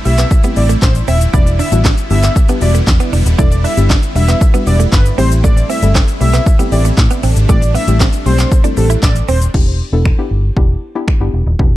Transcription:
Already playing: C3 G3 A3 E4
0.05 B1 G3 A3 C4 E4 G4 E5, muted clean electric guitar stroke, open hi-hat, shaker
0.18 B3, clap, closed hi-hat, shaker
0.31 kick, shaker
0.44 G3 A3 B3 C4 E4 G4, closed hi-hat, shaker
0.56 A1 G3 A3 C4 E4 G4 D5, muted clean electric guitar stroke, open hi-hat, shaker
0.69 A3, closed hi-hat, shaker
0.82 A1 C5, kick, snare, clap, shaker
0.95 closed hi-hat, shaker
1.08 D#1 C4 E5, open hi-hat, shaker
1.21 closed hi-hat, shaker
1.33 E1 D3 G3 B3 D4 E4 G4 D5, kick, shaker
1.46 muted clean electric guitar stroke, closed hi-hat, shaker
1.59 D4 E5, open hi-hat, shaker
1.72 A1 G3 B3 D4 E4 F#4, closed hi-hat, shaker
1.85 D4, kick, snare, clap, shaker
1.98 closed hi-hat, shaker
2.10 G1 G3 B3 D4 E4 G4 E5, muted clean electric guitar stroke, open hi-hat, shaker
2.23 B3, clap, closed hi-hat, shaker
2.36 kick, shaker
2.49 G3 B3 D4 E4 G4, closed hi-hat, shaker
2.61 E1 G3 B3 D4 E4 F#4 D5, muted clean electric guitar stroke, open hi-hat, shaker
2.75 A3, closed hi-hat, shaker
2.87 E2, muted clean electric guitar stroke, kick, snare, clap, shaker
3.00 B3, closed hi-hat, shaker
3.13 E1 D4, open hi-hat, shaker
3.26 D#1, closed hi-hat, shaker
3.38 E1 G3 B3 D4 E4 A4 D5, kick, shaker
3.52 muted clean electric guitar stroke, closed hi-hat, shaker
3.64 D4 E5, open hi-hat, shaker
3.77 G1 G3 B3 D4 E4 G4, closed hi-hat, shaker
3.90 D4, kick, snare, clap, shaker
4.03 closed hi-hat, shaker
4.15 E1 G3 B3 D4 E4 F#4 E5, muted clean electric guitar stroke, open hi-hat, shaker
4.28 B3, clap, closed hi-hat, shaker
4.41 kick, shaker
4.54 G3 B3 D4 E4 F#4, closed hi-hat, shaker
4.67 E1 G3 B3 D4 E4 G4 D5, muted clean electric guitar stroke, open hi-hat, shaker
4.80 A3, closed hi-hat, shaker
4.92 G1 B4, kick, snare, clap, shaker
5.06 closed hi-hat, shaker
5.18 A1 C3 G3 A3 C4 E4 G4 C5, open hi-hat, shaker
5.32 closed hi-hat, shaker
5.44 A3 D5, kick, shaker
5.57 muted clean electric guitar stroke, closed hi-hat, shaker
5.70 C4 E5, open hi-hat, shaker
5.82 G1 G3 A3 C4 E4 A4, closed hi-hat, shaker
5.95 C4, kick, snare, clap, shaker
6.08 closed hi-hat, shaker
6.21 B1 G3 A3 C4 E4 G4 E5, muted clean electric guitar stroke, open hi-hat, shaker
6.34 B3, clap, closed hi-hat, shaker
6.46 kick, shaker
6.59 G3 A3 B3 C4 E4 G4, closed hi-hat, shaker
6.72 A1 G3 A3 C4 E4 G4 D5, muted clean electric guitar stroke, open hi-hat, shaker
6.85 A3, closed hi-hat, shaker
6.98 A2, muted clean electric guitar stroke, kick, snare, clap, shaker
7.11 B3, closed hi-hat, shaker
7.23 A1 C4 D4, open hi-hat, shaker
7.36 G#1, closed hi-hat, shaker
7.49 A1 G3 A3 C4 E4 G4 D5, kick, shaker
7.62 muted clean electric guitar stroke, closed hi-hat, shaker
7.75 B3 E5, open hi-hat, shaker
7.87 A1 G3 A3 C4 E4 G4, closed hi-hat, shaker
8.00 C4, kick, snare, clap, shaker
8.13 closed hi-hat, shaker
8.26 B1 G3 A3 C4 E4 G4 C5, muted clean electric guitar stroke, open hi-hat, shaker
8.39 C4, clap, closed hi-hat, shaker
8.52 kick, shaker
8.64 G3 A3 C4 D4 E4 A4, closed hi-hat, shaker
8.77 A1 G3 A3 C4 E4 G4 A4, muted clean electric guitar stroke, open hi-hat, shaker
8.90 E4, closed hi-hat, shaker
9.03 A1 D5, kick, snare, clap, shaker
9.16 closed hi-hat, shaker
9.28 D#1 C4 C5, open hi-hat, shaker
9.42 closed hi-hat, shaker
9.54 E1 B3 D4 E4 G4, kick, crash
9.93 E1 B3 D4 E4 A4
10.05 finger snap, kick
10.18 B3 D4 E4 G4
10.31 G1
10.57 E1 B3 D4 E4 G4, kick
10.95 B3 D4 E4 G4
11.08 finger snap, kick
11.21 G1 B3 D4 E4 G4
11.34 E1
11.46 D#1
11.59 E1 B3 D4 E4 G4, kick

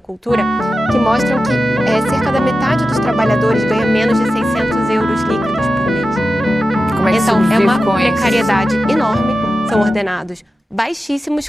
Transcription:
0.28 D2 F#4
0.59 F#3 A3 D4 A4
0.73 F#5
0.77 E5
0.86 A1 D5 F#5
1.18 F#3 A3 D4 B4
1.34 A4 C#5
1.47 B2 B4 C#5
1.77 F#3 B3 D4 B4 C#5
1.92 A4 C#5
2.05 F#2 A4 B4
2.22 G4 B4
2.36 F#3 B3 D4 F#4
2.66 B2 E4
2.92 G3 B3 E4 A4
2.97 G4
3.06 E5
3.13 D5
3.22 B2 C#5 E5
3.51 G3 B3 E4 A4 B4
3.71 A4
3.79 A2 B4 C#5
4.08 A3 C#4 E4 C#5
4.13 A4
4.25 B4
4.29 A4
4.40 E2 C#5
4.55 E5
4.60 B4
4.70 A3 C#4 E4 A4
4.99 D2 E2 E4
5.29 G3 B3 E4 G4
5.43 D5 E5
5.54 B1 C#5 E5
5.86 G3 B3 E4 B4
6.04 A4
6.16 F#2 B4
6.40 B4 C#5
6.45 F#3 A3 D4
6.62 A4
6.71 A4 B4
6.76 F#2
6.92 G4
7.04 F#3 A3 D4 F#4
7.30 E4 A4
7.35 A2
7.64 G3 A3 C#4 G4
7.79 D5 E5
7.94 E2 C#5
8.23 G3 A3 C#4 B4
8.41 A4
8.50 D2 A4 B4
8.67 B4 C#5
8.83 F#3 A3 D4 A4
8.96 A4 B4
9.14 A1 D5
9.43 F#3 A3 D4
9.69 D2 A2 F#5 G#5
9.74 F#3 D4 A4 D5

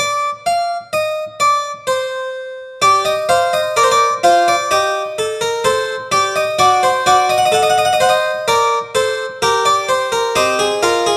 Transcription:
0.00 D5
0.46 F5
0.93 D#5
1.40 D5
1.87 C5
2.82 G4 D5
3.05 D#5
3.29 C5 F5
3.53 D#5
3.76 A#4 D5
3.83 C5
3.91 D5
4.23 F4 C5
4.48 D5
4.71 G4 D#5
5.18 A4
5.41 A#4
5.64 A4 C5
6.12 G4 D5
6.36 D#5
6.59 F#4 D5
6.83 C5
7.06 F#4 D5
7.29 D#5
7.38 F#5
7.46 D#5
7.52 A4 F#5
7.62 D#5
7.70 F#5
7.78 D#5
7.85 F#5
7.93 D#5
8.00 C5 F#5
8.09 D#5
8.48 A#4 D5
8.95 A4 C5
9.42 G4 A#4
9.65 D5
9.89 C5
10.12 A#4
10.36 C4 G4 D#5
10.59 G#4
10.83 F4 A#4
11.06 G#4

